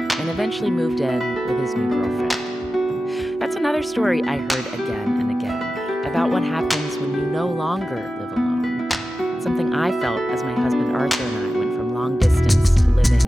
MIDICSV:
0, 0, Header, 1, 4, 480
1, 0, Start_track
1, 0, Key_signature, 1, "minor"
1, 0, Tempo, 550459
1, 1053, Time_signature, 4, 2, 24, 8
1, 11553, End_track
2, 0, Start_track
2, 0, Title_t, "Harp"
2, 0, Program_c, 0, 46
2, 0, Note_on_c, 0, 59, 68
2, 0, Note_on_c, 0, 62, 69
2, 0, Note_on_c, 0, 64, 67
2, 0, Note_on_c, 0, 67, 67
2, 0, Note_on_c, 0, 71, 68
2, 265, Note_off_c, 0, 62, 0
2, 332, Note_on_c, 0, 66, 67
2, 384, Note_off_c, 0, 67, 0
2, 569, Note_off_c, 0, 59, 0
2, 573, Note_on_c, 0, 59, 66
2, 947, Note_on_c, 0, 76, 67
2, 1047, Note_off_c, 0, 71, 0
2, 1050, Note_on_c, 0, 71, 90
2, 1186, Note_on_c, 0, 69, 67
2, 1288, Note_off_c, 0, 66, 0
2, 1292, Note_on_c, 0, 66, 65
2, 1528, Note_off_c, 0, 59, 0
2, 1532, Note_on_c, 0, 59, 69
2, 1667, Note_on_c, 0, 62, 69
2, 1903, Note_off_c, 0, 66, 0
2, 1907, Note_on_c, 0, 66, 61
2, 2261, Note_off_c, 0, 64, 0
2, 2383, Note_off_c, 0, 66, 0
2, 2387, Note_on_c, 0, 66, 71
2, 2449, Note_off_c, 0, 76, 0
2, 2837, Note_off_c, 0, 71, 0
2, 2971, Note_on_c, 0, 64, 75
2, 3101, Note_off_c, 0, 69, 0
2, 3103, Note_off_c, 0, 64, 0
2, 3107, Note_on_c, 0, 64, 64
2, 3450, Note_off_c, 0, 59, 0
2, 3453, Note_on_c, 0, 59, 65
2, 3692, Note_on_c, 0, 71, 65
2, 3822, Note_off_c, 0, 64, 0
2, 3826, Note_on_c, 0, 64, 61
2, 4108, Note_off_c, 0, 62, 0
2, 4173, Note_on_c, 0, 67, 64
2, 4226, Note_off_c, 0, 66, 0
2, 4410, Note_off_c, 0, 59, 0
2, 4414, Note_on_c, 0, 59, 68
2, 4787, Note_on_c, 0, 76, 63
2, 4888, Note_off_c, 0, 71, 0
2, 4892, Note_on_c, 0, 71, 93
2, 5027, Note_on_c, 0, 69, 66
2, 5128, Note_off_c, 0, 67, 0
2, 5131, Note_on_c, 0, 67, 65
2, 5367, Note_off_c, 0, 59, 0
2, 5371, Note_on_c, 0, 59, 71
2, 5503, Note_on_c, 0, 62, 69
2, 5744, Note_on_c, 0, 66, 59
2, 5796, Note_off_c, 0, 67, 0
2, 6103, Note_off_c, 0, 64, 0
2, 6223, Note_on_c, 0, 67, 68
2, 6276, Note_off_c, 0, 66, 0
2, 6289, Note_off_c, 0, 76, 0
2, 6678, Note_off_c, 0, 71, 0
2, 6810, Note_on_c, 0, 64, 72
2, 6941, Note_off_c, 0, 64, 0
2, 6942, Note_off_c, 0, 69, 0
2, 6944, Note_on_c, 0, 64, 64
2, 7288, Note_off_c, 0, 59, 0
2, 7292, Note_on_c, 0, 59, 72
2, 7530, Note_on_c, 0, 71, 69
2, 7662, Note_off_c, 0, 64, 0
2, 7666, Note_on_c, 0, 64, 63
2, 7944, Note_off_c, 0, 62, 0
2, 8013, Note_on_c, 0, 66, 69
2, 8065, Note_off_c, 0, 67, 0
2, 8248, Note_off_c, 0, 59, 0
2, 8251, Note_on_c, 0, 59, 70
2, 8625, Note_on_c, 0, 76, 67
2, 8728, Note_off_c, 0, 71, 0
2, 8732, Note_on_c, 0, 71, 92
2, 8865, Note_on_c, 0, 69, 70
2, 8967, Note_off_c, 0, 66, 0
2, 8970, Note_on_c, 0, 66, 71
2, 9208, Note_off_c, 0, 59, 0
2, 9211, Note_on_c, 0, 59, 75
2, 9346, Note_on_c, 0, 62, 67
2, 9582, Note_off_c, 0, 66, 0
2, 9586, Note_on_c, 0, 66, 63
2, 9943, Note_off_c, 0, 64, 0
2, 10063, Note_off_c, 0, 66, 0
2, 10067, Note_on_c, 0, 66, 71
2, 10127, Note_off_c, 0, 76, 0
2, 10519, Note_off_c, 0, 71, 0
2, 10651, Note_on_c, 0, 64, 89
2, 10780, Note_off_c, 0, 64, 0
2, 10780, Note_off_c, 0, 69, 0
2, 10784, Note_on_c, 0, 64, 79
2, 11128, Note_off_c, 0, 59, 0
2, 11132, Note_on_c, 0, 59, 73
2, 11371, Note_on_c, 0, 71, 74
2, 11499, Note_off_c, 0, 64, 0
2, 11503, Note_on_c, 0, 64, 70
2, 11553, Note_off_c, 0, 59, 0
2, 11553, Note_off_c, 0, 62, 0
2, 11553, Note_off_c, 0, 64, 0
2, 11553, Note_off_c, 0, 66, 0
2, 11553, Note_off_c, 0, 71, 0
2, 11553, End_track
3, 0, Start_track
3, 0, Title_t, "Upright bass"
3, 0, Program_c, 1, 32
3, 10653, Note_on_c, 1, 28, 95
3, 10983, Note_off_c, 1, 28, 0
3, 11026, Note_on_c, 1, 28, 82
3, 11338, Note_off_c, 1, 28, 0
3, 11369, Note_on_c, 1, 35, 89
3, 11553, Note_off_c, 1, 35, 0
3, 11553, End_track
4, 0, Start_track
4, 0, Title_t, "Drums"
4, 92, Note_on_c, 9, 39, 65
4, 180, Note_off_c, 9, 39, 0
4, 2014, Note_on_c, 9, 39, 64
4, 2101, Note_off_c, 9, 39, 0
4, 3931, Note_on_c, 9, 39, 61
4, 4018, Note_off_c, 9, 39, 0
4, 5852, Note_on_c, 9, 39, 68
4, 5940, Note_off_c, 9, 39, 0
4, 7773, Note_on_c, 9, 39, 66
4, 7861, Note_off_c, 9, 39, 0
4, 9694, Note_on_c, 9, 39, 71
4, 9781, Note_off_c, 9, 39, 0
4, 10653, Note_on_c, 9, 36, 102
4, 10661, Note_on_c, 9, 82, 36
4, 10740, Note_off_c, 9, 36, 0
4, 10748, Note_off_c, 9, 82, 0
4, 10892, Note_on_c, 9, 45, 84
4, 10900, Note_on_c, 9, 82, 77
4, 10980, Note_off_c, 9, 45, 0
4, 10987, Note_off_c, 9, 82, 0
4, 11033, Note_on_c, 9, 82, 42
4, 11120, Note_off_c, 9, 82, 0
4, 11132, Note_on_c, 9, 36, 101
4, 11137, Note_on_c, 9, 82, 34
4, 11219, Note_off_c, 9, 36, 0
4, 11224, Note_off_c, 9, 82, 0
4, 11377, Note_on_c, 9, 82, 83
4, 11464, Note_off_c, 9, 82, 0
4, 11510, Note_on_c, 9, 82, 41
4, 11553, Note_off_c, 9, 82, 0
4, 11553, End_track
0, 0, End_of_file